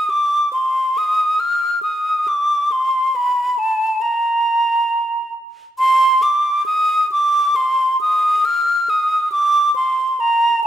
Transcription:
Already playing: D#6
0.10 D6
0.53 C6
0.98 D#6
1.40 F6
1.83 D#6
2.28 D6
2.72 C6
3.16 B5
3.58 A5
4.02 A#5
5.79 C6
6.22 D6
6.66 D#6
7.12 D6
7.56 C6
8.01 D#6
8.45 F6
8.90 D#6
9.32 D6
9.76 C6
10.20 A#5

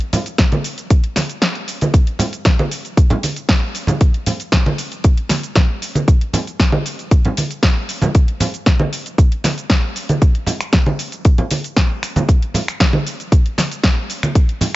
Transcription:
0.00 closed hi-hat
0.13 open hi-hat, low conga, shaker
0.26 closed hi-hat, shaker
0.38 kick, snare, closed hi-hat, shaker
0.52 closed hi-hat, high conga
0.64 open hi-hat, shaker
0.78 closed hi-hat, shaker
0.90 kick, closed hi-hat, shaker
1.04 closed hi-hat
1.16 snare, open hi-hat, high conga, shaker
1.29 closed hi-hat, shaker
1.42 snare, closed hi-hat, shaker
1.55 closed hi-hat
1.68 open hi-hat, shaker
1.81 closed hi-hat, high conga, shaker
1.94 kick, closed hi-hat, shaker
2.07 closed hi-hat
2.19 open hi-hat, low conga, shaker
2.33 closed hi-hat, shaker
2.45 kick, snare, closed hi-hat, shaker
2.59 high conga
2.71 open hi-hat, shaker
2.85 closed hi-hat, shaker
2.97 kick, closed hi-hat, shaker
3.10 closed hi-hat, low conga
3.23 open hi-hat, high conga, shaker
3.36 closed hi-hat, shaker
3.49 kick, snare, closed hi-hat, shaker
3.75 open hi-hat, shaker
3.87 closed hi-hat, high conga, low conga, shaker
4.01 kick, closed hi-hat, shaker
4.14 closed hi-hat
4.26 open hi-hat, low conga, shaker
4.40 closed hi-hat, shaker
4.52 kick, snare, closed hi-hat, shaker
4.66 high conga
4.78 open hi-hat, shaker
4.92 closed hi-hat, shaker
5.04 kick, closed hi-hat, shaker
5.17 closed hi-hat
5.29 snare, open hi-hat, high conga, shaker
5.43 closed hi-hat, shaker
5.55 kick, snare, closed hi-hat, shaker
5.82 open hi-hat, shaker
5.95 closed hi-hat, high conga, shaker
6.08 kick, closed hi-hat, shaker
6.21 closed hi-hat
6.33 open hi-hat, low conga, shaker
6.47 closed hi-hat, shaker
6.60 kick, snare, closed hi-hat, shaker
6.72 high conga
6.86 open hi-hat, shaker
6.99 closed hi-hat, shaker
7.11 kick, closed hi-hat, shaker
7.25 closed hi-hat, low conga
7.37 open hi-hat, high conga, shaker
7.51 closed hi-hat, shaker
7.63 kick, snare, closed hi-hat, shaker
7.89 open hi-hat, shaker
8.02 closed hi-hat, high conga, low conga, shaker
8.15 kick, closed hi-hat, shaker
8.28 closed hi-hat
8.40 open hi-hat, low conga, shaker
8.54 closed hi-hat, shaker
8.66 kick, snare, closed hi-hat, shaker
8.80 high conga
8.93 open hi-hat, shaker
9.06 closed hi-hat, shaker
9.18 kick, closed hi-hat, shaker
9.32 closed hi-hat
9.44 snare, open hi-hat, high conga, shaker
9.58 closed hi-hat, shaker
9.70 kick, snare, closed hi-hat, shaker
9.96 open hi-hat, shaker
10.09 closed hi-hat, high conga, shaker
10.22 kick, closed hi-hat, shaker
10.35 closed hi-hat
10.47 open hi-hat, low conga, shaker
10.61 finger snap, closed hi-hat, shaker
10.73 kick, snare, closed hi-hat, shaker
10.86 high conga
10.99 open hi-hat, shaker
11.12 closed hi-hat, shaker
11.25 kick, closed hi-hat, shaker
11.38 closed hi-hat, low conga
11.51 open hi-hat, high conga, shaker
11.64 closed hi-hat, shaker
11.77 kick, snare, closed hi-hat, shaker
12.03 finger snap, open hi-hat, shaker
12.16 closed hi-hat, high conga, low conga, shaker
12.29 kick, closed hi-hat, shaker
12.42 closed hi-hat
12.54 open hi-hat, low conga, shaker
12.68 finger snap, closed hi-hat, shaker
12.80 kick, snare, closed hi-hat, shaker
12.93 high conga
13.07 open hi-hat, shaker
13.20 closed hi-hat, shaker
13.32 kick, closed hi-hat, shaker
13.46 closed hi-hat
13.58 snare, open hi-hat, high conga, shaker
13.71 closed hi-hat, shaker
13.83 kick, snare, closed hi-hat, shaker
14.10 open hi-hat, shaker
14.23 finger snap, closed hi-hat, high conga, shaker
14.35 kick, closed hi-hat, shaker
14.49 closed hi-hat
14.61 open hi-hat, low conga, shaker

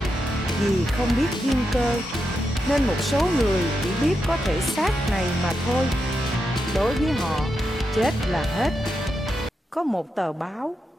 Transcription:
0.04 D1 D2 A2 D3, kick, crash
0.27 crash
0.44 F1 F2 C3 F3
0.48 snare, crash
0.66 D1 D2 A2, crash
0.87 G#1 G#2 D#3 G#3, kick, crash
1.08 G1 G2 D3 G3, kick, crash
1.29 muted distorted electric guitar stroke, muted fingered electric bass stroke, snare, crash
1.50 G#1 G#2 D#3 G#3, kick, crash
1.71 C2 C3 G3 C4, kick, crash
1.92 muted fingered electric bass stroke, muted distorted electric guitar stroke, crash
2.14 F1 F2 C3 F3, snare, crash
2.34 D1 D2 A2, crash
2.55 D1 D2 A2 D3, kick, crash
2.77 G1 G2 D3 G3, kick, crash
2.98 snare, crash
3.17 A1 A2 E3 A3, kick, crash
3.39 G1 G2 D3 G3, kick, crash
3.61 crash
3.81 A#1 A#2 F3 A#3, snare, crash
4.02 G1 G2 D3, crash
4.23 C#2 C#3 G#3 C#4, kick, crash
4.44 C2 C3 G3 C4, kick, crash
4.65 muted distorted electric guitar stroke, muted fingered electric bass stroke, snare, crash
4.85 C#2 C#3 G#3 C#4, kick, crash
5.06 F1 F2 C3 F3, kick, crash
5.11 F3
5.28 crash
5.50 snare, crash
5.71 crash
5.91 C2 C3 G3 C4, kick, crash
6.12 crash
6.25 snare
6.33 A#1 A#2 F3 A#3, high tom
6.55 C2 C3 G3 C4, snare
6.67 snare
6.74 D1 D2 A2 D3 A4, kick, open hi-hat
6.96 D1 D2 A2, kick
7.08 B4
7.15 F1 F2 C3 F3, snare, open hi-hat
7.37 D1 D2 A2 A4, kick
7.56 D1 D2 A2 D3, kick, open hi-hat
7.77 G1 G2 D3 G3, kick
7.99 D1 D2 A2, snare, open hi-hat
8.20 D2 D3 A3 D4 D5, kick
8.43 A1 A2 E3 A3, kick, open hi-hat
8.65 D1 D2 A2, kick
8.84 G1 G2 D3 G3, snare, open hi-hat
9.06 D1 D2 A2 D5, kick
9.25 D1 D2 A2 D3 B4, kick
9.29 open hi-hat

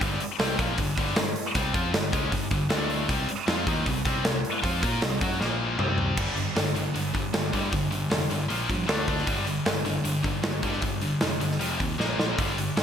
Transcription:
0.00 G1 G2 D3 G3, kick, open hi-hat
0.20 muted picked electric bass stroke, muted distorted electric guitar stroke, open hi-hat
0.39 C2 C3 G3 C4, snare, open hi-hat
0.58 A#1 A#2 F3 A#3, kick, open hi-hat
0.78 G1 G2 D3, kick, open hi-hat
0.97 G1 G2 D3 G3, kick, open hi-hat
1.16 G1 G2 D3, snare, open hi-hat
1.36 open hi-hat
1.55 C2 C3 G3 C4, kick, open hi-hat
1.74 F2 F3 C4 F4, kick, open hi-hat
1.93 G1 G2 D3, snare, open hi-hat
2.12 C#2 C#3 G#3 C#4, kick, open hi-hat
2.32 G1 G2 D3, kick, open hi-hat
2.51 G1 G2 D3, kick, open hi-hat
2.69 D2 D3 A3 D4, snare, open hi-hat
2.90 open hi-hat
3.08 C2 C3 G3 C4, kick, open hi-hat
3.28 muted distorted electric guitar stroke, muted picked electric bass stroke, open hi-hat
3.47 F2 F3 C4 F4, snare, open hi-hat
3.66 D#2 D#3 A#3 D#4, kick, open hi-hat
3.86 C2 C3 G3, kick, open hi-hat
4.05 C2 C3 G3 C4, kick, open hi-hat
4.25 C2 C3 G3, snare, open hi-hat
4.45 open hi-hat
4.62 F2 F3 C4 F4, kick, open hi-hat
4.81 A#2 A#3 F4 A#4, kick, open hi-hat
5.02 C2 C3 G3, snare, open hi-hat
5.21 F#2 F#3 C#4 F#4, kick, open hi-hat
5.40 A#1 A#2 F3 A#3, snare
5.78 C2 C3 G3 C4, mid tom
5.98 floor tom
6.17 G1 G2 D3 G3, kick, crash
6.36 G2 D3, open hi-hat
6.56 G1 G2 D3, snare, open hi-hat
6.75 G2 D3, open hi-hat
6.94 G1 G2 D3, open hi-hat
7.14 G1 G2 D3, kick, open hi-hat
7.33 G1 G2 D3, snare, open hi-hat
7.53 G2 D3 G3, kick, open hi-hat
7.71 G1 G2 D3, kick, open hi-hat
7.91 G2 D3, open hi-hat
8.10 F1 G2 D3, snare, open hi-hat
8.30 G1 G2 D3, open hi-hat
8.48 A#1 A#2 F3 A#3, open hi-hat
8.68 G2 A#2 F3, kick, open hi-hat
8.87 D2 D3 A3 D4, snare, open hi-hat
9.07 D2 D3 A3 D4, kick, open hi-hat
9.18 snare
9.27 G1 G2 D3 G3, kick, open hi-hat
9.46 G2 D3, open hi-hat
9.65 G1 G2 D3, snare, open hi-hat
9.85 G2 D3, open hi-hat
10.04 G1 G2 D3, open hi-hat
10.23 G1 G2 D3, kick, open hi-hat
10.43 G1 G2 D3, snare, open hi-hat
10.63 G2 D3 G3, kick, open hi-hat
10.72 snare
10.82 G1 G2 D3, kick, open hi-hat
11.01 G2 D3, open hi-hat
11.21 F1 G2 D3, snare, open hi-hat
11.40 G1 G2 D3, open hi-hat
11.51 snare
11.59 F1 F2 C3 F3, open hi-hat
11.79 D#2 F2 C3, kick, open hi-hat
11.98 A#1 A#2 F3 A#3, snare
12.18 A#1 A#2 F3 A#3, snare
12.38 G1 G2 D3 G3, kick, open hi-hat
12.58 G2 D3, open hi-hat
12.77 G1 G2 D3, snare, open hi-hat

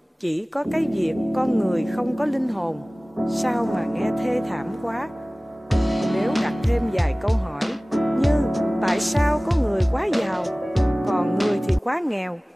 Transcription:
0.65 D2 F#3 A3 C#4 E4
1.15 D2 F#3 A3 C#4 E4
1.46 D2 F3 A3 C#4 E4
1.53 F#3
3.16 D2 F#3 A3 C#4 E4
3.67 D2 F#3 A3 C#4 F#4
3.98 D2 F#3 A3 C#4 E4
5.70 D2 F#3 A3 C#4 E4, kick, closed hi-hat, crash
6.00 D2 F#3 A3 C#4 E4, shaker
6.09 F#4
6.35 snare, clap, closed hi-hat
6.64 kick, shaker
6.98 kick, closed hi-hat
7.28 kick, closed hi-hat, shaker
7.61 snare, clap, closed hi-hat
7.91 D2 F#3 A3 C#4 E4, shaker
8.23 D2 F#3 A3 C#4 E4, kick, closed hi-hat
8.54 D2 F3 A3 C#4 E4, shaker
8.62 F#3
8.88 snare, clap, closed hi-hat
9.17 kick, shaker
9.51 kick, closed hi-hat
9.81 kick, closed hi-hat, shaker
10.12 E4 C#5 D5, snare, clap, closed hi-hat
10.32 E5, snare
10.44 F#4 D5, shaker
10.62 E4 C#5
10.75 B2 F#3 A3 C#4 D4, kick, closed hi-hat
11.06 B2 F#3 A3 C#4 D4, shaker
11.40 snare, clap, closed hi-hat
11.69 kick, shaker

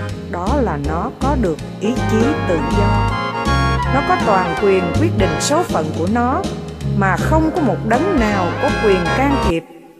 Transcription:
0.09 F2 D#3 G#3, ride
0.13 C4
0.46 D2 F2 D#3 G#3 C4, snare, hi-hat pedal, ride
0.84 D#2 F2 D#3 G#3 C4 D#4 F4 G4 C5, ride
1.08 muted upright bass stroke
1.21 C2 F2 D#3 G#3 C4, snare, hi-hat pedal, ride
1.45 muted upright bass stroke, ride
1.58 A#1 A#2 F3 G#3 C#4, ride
1.84 A#3 C#4 F4 G#4 C5
1.95 G#1 A#2 F3 G#3 C#4 D#4 G4 G#4 C5 G5, snare, hi-hat pedal, ride
2.20 C#3 F3 G#3 A#3 C#4 F4 G#4 A#4 C#5 G#5, snare, ride
2.33 G1 A#2 F3 G#3 C#4
2.59 C#3 F3 A#3 G#4 C#5 F5 A#5
2.70 G#1 A#2 C#3 F3 G#3 A#3 C#4 G#4 C#5 F5 A#5, snare, hi-hat pedal, ride
2.94 ride
3.07 A#1 A#2 F3 G#3 A#3 C4 C#4 F4 G#4 C5 C#5 F5 C6, ride
3.12 C#4 G#4
3.33 C#3 F3 A#3 G#4 C#5 F5 A#5
3.45 C2 A#2 F3 G#3 C#4 A#4 F5 G#5 C#6, snare, hi-hat pedal, ride
3.49 C#4
3.69 G#3 C#4 F4 A#4
3.78 B5
3.82 C#2 A#2 F3 G#3 C4 A#4 F5 G#5 C6, ride
3.86 C#4
3.94 A#1
4.07 G#1
4.19 D#2 A#2 C#3 F3 G#3 A#3 C#4 F4 C5 F5 A#5, snare, hi-hat pedal, ride
4.23 G#4 C#5
4.45 D#4 G4 G#4 C5 G5
4.57 F2 A#2 F3 G#3 C#4 F4 G#4 A#4 F5, ride
4.82 A#3 C#4 F4 G#4 C5
4.94 G#2 A#2 F3 G#3 C#4, snare, hi-hat pedal, ride
5.19 C#3 F3 G#3 A#3 C#4 F4 G#4 A#4 C5 C#5 G#5, kick, crash
5.31 A#2 F3 G#3 C#4
5.55 G#3 C#4 F4 A#4
5.69 G2 A#2 F3 G#3 C#4, snare, hi-hat pedal, ride
5.83 snare
5.94 snare, ride
6.07 F2 D#3 G#3 C4, ride
6.31 G#3 D#4 F4 G4 C5
6.44 D#2 F2 D#3 G#3 C4, snare, hi-hat pedal, ride
6.68 ride
6.80 C#2 F2 D#3 G#3, ride
6.85 C4
7.18 C2 F2 D#3 G#3 C4 D#4 F4 C5, snare, hi-hat pedal, ride
7.44 G#3 C#4 D#4 F4 C5
7.55 C#2 C#3 F3 G#3 C#4 F4 C5, ride
7.59 C4
7.91 A1 C#3 D#4 D5, snare, hi-hat pedal, ride
7.95 F3 G#3 C4 F4 G#4 D#5
8.17 G#3 C#4 F4 G#4 C5 F5, kick, crash
8.30 G#1 C#3 F3 G#3 C4 C#4 D#4 F4 C5
8.55 C3 F3 G#3 F4 C5 C#5 G#5
8.68 A#1 C#3 F3 G#3 C4, snare, hi-hat pedal, ride
8.92 ride
9.05 C2 C3 E3 G#3 A#3 C4 C#4 E4 F4 A#4 C#5 G#5, ride
9.29 E3 G3 A#3 G4 C#5 E5 A#5
9.42 C#2 C3 E3 A#3, snare, hi-hat pedal, ride
9.47 C#4

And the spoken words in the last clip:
Đó là nó có được ý chí tự do. Nó có toàn quyền quyết định số phận của nó, mà không có một đấng nào có quyền can thiệp